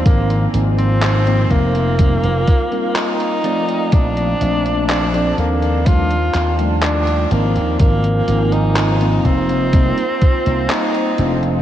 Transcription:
Already playing: tine electric piano F3 A#3 C4 D#4, ambient pad F4 C5 F5 G#5
0.06 slap bass G#1, tenor saxophone A#3, kick, closed hi-hat
0.30 closed hi-hat
0.53 slap bass G#1, tine electric piano F3 A#3 C4 D#4, closed hi-hat
0.78 tenor saxophone C4, closed hi-hat
1.02 clap, closed hi-hat
1.26 tine electric piano F3 A#3 C4 D#4, closed hi-hat
1.51 slap bass F1, tenor saxophone A#3, kick, closed hi-hat
1.75 closed hi-hat
1.98 tine electric piano G3 A#3 C4 D#4, ambient pad D#4 F4 G5, kick, closed hi-hat
2.24 slap bass F1, closed hi-hat
2.47 kick, closed hi-hat
2.71 tine electric piano G3 A#3 C4 D#4, closed hi-hat
2.96 tenor saxophone D#4, clap, closed hi-hat
3.20 closed hi-hat
3.44 tine electric piano F3 A3 C4 D5, closed hi-hat
3.69 closed hi-hat
3.92 slap bass A#1, ambient pad D4 C5 A5, tenor saxophone D4, kick, closed hi-hat
4.17 closed hi-hat
4.40 slap bass A#1, tine electric piano F3 A3 C4 D4, closed hi-hat
4.66 closed hi-hat
4.89 tenor saxophone D4, clap, closed hi-hat
5.13 tine electric piano F3 C4 D4 A4, closed hi-hat
5.38 slap bass D#2, tenor saxophone A#3, closed hi-hat
5.62 closed hi-hat
5.86 tine electric piano F3 G3 A3 D4, ambient pad F4 D5 G5 A5, tenor saxophone F4, kick, closed hi-hat
6.10 closed hi-hat
6.34 slap bass D#2, clap, closed hi-hat
6.59 tine electric piano F3 G3 A3 D4, closed hi-hat
6.83 tenor saxophone D4, clap, closed hi-hat
7.07 closed hi-hat
7.31 slap bass G#1, tine electric piano F3 A#3 C4 D#4, tenor saxophone A#3, ambient pad F4 C5 F5 G#5, closed hi-hat
7.56 slap bass D#2, closed hi-hat
7.80 slap bass G#1, tenor saxophone A#3, kick, closed hi-hat
8.04 closed hi-hat
8.28 slap bass G#1, tine electric piano F3 A#3 C4 D#4, closed hi-hat
8.52 tenor saxophone D#4, closed hi-hat
8.76 clap, closed hi-hat
9.00 tine electric piano F3 A#3 C4 D#4, closed hi-hat
9.25 slap bass F1, tenor saxophone C4, kick, closed hi-hat
9.49 closed hi-hat
9.73 tine electric piano G3 A#3 C4 D#4, ambient pad C5 G5, kick, closed hi-hat
9.98 closed hi-hat
10.22 kick, closed hi-hat
10.46 slap bass C2, tine electric piano G3 A#3 C4 D#4, closed hi-hat
10.70 tenor saxophone D#4, clap, closed hi-hat
10.94 closed hi-hat
11.18 slap bass F1, tine electric piano F3 A3 C4 D4, closed hi-hat
11.43 closed hi-hat

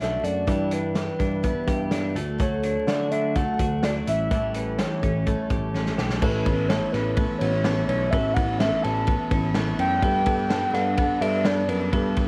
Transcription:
Already playing: tine electric piano B1, clean electric guitar A3 F#4
0.00 steel-string acoustic guitar A3 D4 F#4 A4, clean electric guitar D4, soft synth lead E5, closed hi-hat
0.23 tine electric piano F#2, steel-string acoustic guitar D4 F#4 A4, clean electric guitar F#4, soft synth lead D5, closed hi-hat
0.47 tine electric piano G2, clean electric guitar E3 G4, steel-string acoustic guitar G3 D4 E4 B4, kick, closed hi-hat
0.71 clean electric guitar D4, soft synth lead B4, closed hi-hat
0.95 steel-string acoustic guitar G3 D4 E4 B4, clean electric guitar G4, soft synth lead B4, snare, closed hi-hat
1.19 tine electric piano G2, clean electric guitar D4, kick, snare, closed hi-hat
1.43 steel-string acoustic guitar G3 D4 E4 B4, clean electric guitar B3, kick, closed hi-hat
1.67 tine electric piano G2, clean electric guitar G4, kick, closed hi-hat
1.91 steel-string acoustic guitar G3 D4 E4 B4, clean electric guitar D4, snare, closed hi-hat
2.15 tine electric piano D2, clean electric guitar A3, steel-string acoustic guitar A3 F#4 A4, closed hi-hat
2.38 steel-string acoustic guitar D3 F#3 A3 F#4 A4, clean electric guitar A3 F#4, soft synth lead C#5, kick, closed hi-hat
2.63 clean electric guitar D4, closed hi-hat
2.87 tine electric piano D3, steel-string acoustic guitar F#3 A3 F#4 A4, clean electric guitar E4, soft synth lead D5, snare, closed hi-hat
3.00 clean electric guitar F#4
3.11 tine electric piano D3, clean electric guitar D4, soft synth lead E5, closed hi-hat
3.35 steel-string acoustic guitar D3 F#3 A3 F#4 A4, clean electric guitar A3, soft synth lead F#5, kick, closed hi-hat
3.59 tine electric piano D2, clean electric guitar F#4, kick, closed hi-hat
3.83 steel-string acoustic guitar F#3 A3 F#4 A4, clean electric guitar D4, soft synth lead D5, snare, closed hi-hat
4.07 tine electric piano A1, clean electric guitar E3, steel-string acoustic guitar G3 A3 C#4 A4, soft synth lead E5, closed hi-hat
4.31 steel-string acoustic guitar A2 E3 G3 A3 C#4 A4, clean electric guitar E3 G4, kick, closed hi-hat
4.54 clean electric guitar C#4, soft synth lead B4, closed hi-hat
4.78 steel-string acoustic guitar G3 A3 C#4 A4, clean electric guitar G4, soft synth lead C#5, snare, closed hi-hat
5.02 tine electric piano A1, steel-string acoustic guitar G3 A3 C#4 A4, clean electric guitar C#4, kick, closed hi-hat
5.26 steel-string acoustic guitar A2 E3 G3 A3 C#4 A4, clean electric guitar A3, kick, closed hi-hat
5.50 tine electric piano A1, clean electric guitar G4, kick, closed hi-hat
5.74 steel-string acoustic guitar G3 A3 C#4 A4, clean electric guitar C#4, snare
5.86 snare
5.98 tine electric piano B1, steel-string acoustic guitar G3 A3 C#4 A4, clean electric guitar G4, snare
6.10 snare
6.22 tine electric piano A1, clean electric guitar E3 A4, steel-string acoustic guitar A3 C#4 E4 B4, upright piano C#4 A4 B4, soft synth lead B4, kick, crash
6.46 clean electric guitar B3, steel-string acoustic guitar C#4 E4 B4, kick, ride
6.69 steel-string acoustic guitar A3 C#4 E4 B4, clean electric guitar A4, soft synth lead C#5, snare, ride
6.92 tine electric piano A1, clean electric guitar C#4, steel-string acoustic guitar E4 B4, soft synth lead B4, snare, ride
6.97 steel-string acoustic guitar C#4
7.17 steel-string acoustic guitar A3 C#4 E4, clean electric guitar B3, kick, ride
7.21 steel-string acoustic guitar B4
7.39 tine electric piano A1, clean electric guitar B3, steel-string acoustic guitar B4, soft synth lead C#5, ride
7.44 steel-string acoustic guitar C#4 E4
7.53 clean electric guitar C#4
7.64 steel-string acoustic guitar A3 C#4 E4 B4, clean electric guitar B3, snare, ride
7.87 tine electric piano B1, clean electric guitar C#4, soft synth lead C#5, ride
8.11 tine electric piano A1, clean electric guitar E3 A4, steel-string acoustic guitar A3 C#4 E4 B4, upright piano C#4 A4 B4, soft synth lead E5, kick, ride
8.34 clean electric guitar B3, steel-string acoustic guitar E4 B4, soft synth lead F#5, kick, ride
8.39 steel-string acoustic guitar C#4
8.59 steel-string acoustic guitar A3 C#4 E4 B4, clean electric guitar A4, soft synth lead E5, snare, ride
8.83 tine electric piano A1, clean electric guitar C#4, steel-string acoustic guitar E4 B4, soft synth lead A5, ride
8.88 steel-string acoustic guitar C#4
9.07 steel-string acoustic guitar A3 C#4 E4, clean electric guitar B3, kick, ride
9.11 steel-string acoustic guitar B4
9.31 tine electric piano A1, clean electric guitar C#4, steel-string acoustic guitar C#4 E4 B4, kick, ride
9.54 steel-string acoustic guitar A3 C#4 E4 B4, clean electric guitar B3, snare, ride
9.79 tine electric piano F#2, clean electric guitar C#4, soft synth lead G5, ride
10.02 tine electric piano G2, steel-string acoustic guitar G3 B3 D4 A4, upright piano B3 G4 A4, clean electric guitar B3 A4, kick, ride
10.26 clean electric guitar B3, steel-string acoustic guitar B3 D4 A4, kick, ride
10.50 steel-string acoustic guitar G3 B3 D4 A4, clean electric guitar A4, snare, ride
10.73 tine electric piano G2, steel-string acoustic guitar B3 D4 A4, clean electric guitar D4, soft synth lead F#5, snare, ride
10.97 steel-string acoustic guitar G3 B3 D4 A4, clean electric guitar B3, kick, ride
11.21 tine electric piano G2, steel-string acoustic guitar B3 D4 A4, clean electric guitar D4, soft synth lead E5, ride
11.45 steel-string acoustic guitar G3 B3 D4 A4, clean electric guitar B3, soft synth lead D5, snare, ride
11.68 tine electric piano F#2, clean electric guitar D4, soft synth lead B4, ride
11.92 tine electric piano G2, steel-string acoustic guitar G3 B3 D4 A4, upright piano B3 G4 B4, clean electric guitar B3 A4, kick, ride
12.16 clean electric guitar B3, steel-string acoustic guitar B3 D4 A4, kick, ride

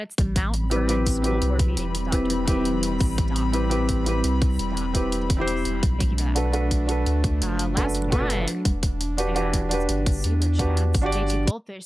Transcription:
0.18 sub bass A1, analog synth pad G3 C4 B5, kick, closed hi-hat
0.36 kick, closed hi-hat
0.54 closed hi-hat
0.70 felt piano C4 E4 G4 B4, closed hi-hat
0.88 felt piano C4 E4 G4 B4, closed hi-hat
1.06 kick, closed hi-hat
1.22 felt piano C4 E4 G4, closed hi-hat
1.26 felt piano B4
1.42 sub bass C2, closed hi-hat
1.59 kick, closed hi-hat
1.77 sub bass E1, closed hi-hat
1.95 closed hi-hat
2.11 felt piano C4 E4 G4 B4, kick, closed hi-hat
2.30 closed hi-hat
2.46 felt piano C4 E4 G4, kick, closed hi-hat
2.50 felt piano B4
2.65 closed hi-hat
2.83 closed hi-hat
3.00 sub bass A1, kick, closed hi-hat
3.18 kick, closed hi-hat
3.36 closed hi-hat
3.52 felt piano C4 E4 G4 B4, closed hi-hat
3.70 felt piano C4 E4 G4 B4, closed hi-hat
3.89 kick, closed hi-hat
4.04 felt piano C4 E4 G4, closed hi-hat
4.09 felt piano B4
4.24 sub bass C2, closed hi-hat
4.42 kick, closed hi-hat
4.59 sub bass E1, closed hi-hat
4.77 closed hi-hat
4.94 felt piano C4 E4 G4 B4, kick, closed hi-hat
5.12 closed hi-hat
5.30 kick, closed hi-hat
5.37 felt piano C4 E4 G4
5.41 felt piano C5
5.48 closed hi-hat
5.65 sub bass E1, closed hi-hat
5.83 sub bass B1, analog synth pad A3 D4, kick, closed hi-hat
6.00 kick, closed hi-hat
6.18 closed hi-hat
6.35 felt piano D4 F#4 A4 B4, closed hi-hat
6.52 felt piano D4 F#4 A4 B4, closed hi-hat
6.71 kick, closed hi-hat
6.86 felt piano D4 F#4 A4, closed hi-hat
6.91 felt piano B4
7.06 sub bass D2, closed hi-hat
7.24 kick, closed hi-hat
7.42 sub bass F#1, closed hi-hat
7.59 closed hi-hat
7.76 felt piano D4 F#4 A4 B4, kick, closed hi-hat
7.95 closed hi-hat
8.11 felt piano D4 F#4 A4 B4, kick, closed hi-hat
8.30 closed hi-hat
8.48 analog synth pad D4, closed hi-hat
8.65 sub bass E1, kick, closed hi-hat
8.83 kick, closed hi-hat
9.01 closed hi-hat
9.17 felt piano D4 F#4 G4 B4, closed hi-hat
9.35 felt piano D4 F#4 G4 B4, closed hi-hat
9.53 kick, closed hi-hat
9.69 felt piano D4 F#4 G4, closed hi-hat
9.73 felt piano B4
9.89 sub bass G1, closed hi-hat
10.06 kick, closed hi-hat
10.24 sub bass E2, closed hi-hat
10.42 closed hi-hat
10.58 felt piano D4 F#4 G4 B4, kick, closed hi-hat
10.77 closed hi-hat
10.95 sub bass G1, kick, closed hi-hat
11.01 felt piano D4 F#4 G4
11.06 felt piano D5
11.12 closed hi-hat
11.30 closed hi-hat
11.47 sub bass A1, analog synth pad G3 C4 B5, kick, closed hi-hat

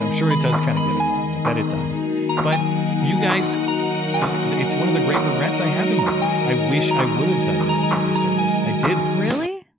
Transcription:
Already playing: analog synth pad D#3 G#3 B3 A#4, string section G#4 D#5
0.30 synth bell B5
0.45 synth bell B5
0.53 clap
0.77 synth bell B5
1.00 synth bell G#5
1.46 clap
1.92 analog synth pad F#3 A#3 F#4, string section D#4
2.29 string section A#4, synth bell A#5
2.38 string section D#5, clap
2.52 synth bell G#5
2.69 string section F#5
3.30 clap
3.68 synth bell A#5
4.14 synth bell G#5
4.23 clap
5.15 clap
5.61 analog synth pad G#3
5.99 synth bell A#5
6.07 clap
6.22 synth bell G#5, string section G#5
6.91 synth bell A#5
7.00 clap
7.60 clap
7.69 synth bell A#5
7.83 synth bell A#5
7.92 clap
8.15 synth bell A#5
8.38 synth bell G#5
8.84 clap
9.30 analog synth pad D#3 G#3 B3 G#4, string section G#4, kick, snare, closed hi-hat, riser

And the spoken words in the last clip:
I'm sure it does kind of get annoying. I bet it does. But you guys, it- it's one of the great regrets I have in my life. I wish I would have done military service. I didn't. Really?